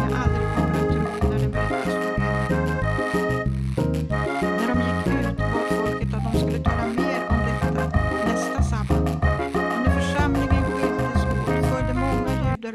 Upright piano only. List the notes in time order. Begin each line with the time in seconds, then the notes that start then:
Already playing: C4 D#4 G#4
0.57 C4 D#4 G#4
0.74 C4 D#4 G#4
1.21 C4 D#4 G#4
1.69 C4 D#4 G#4
1.85 C4 D#4 G#4
2.50 C4 D#4 G#4
2.98 C4 D#4 G#4
3.14 C4 D#4 G#4
3.77 C4 D#4 A#4 C5
4.25 C#4 F4 G#4
4.41 C#4 F4 G#4
5.05 C#4 F4 A#4
5.54 C4 D#4 G#4
5.70 C4 D#4 G#4
6.18 G5
6.26 F5
6.33 C4 D#4 G#4 D#5
6.42 C5
6.82 C4 D#4 G4
6.97 C4 D#4 F4
7.62 C4 D#4 G#4
8.10 C4 D#4 G4
8.26 C4 D#4 A#4
8.90 C4 D#4 G#4
9.38 C#4 F4 G#4
9.54 C#4 F4 G#4
10.19 C#4 F4 A#4
10.67 C4 D#4 G#4
10.82 C4 D#4 G#4
11.47 C4 D#4 G#4
12.11 C4 D#4 G#4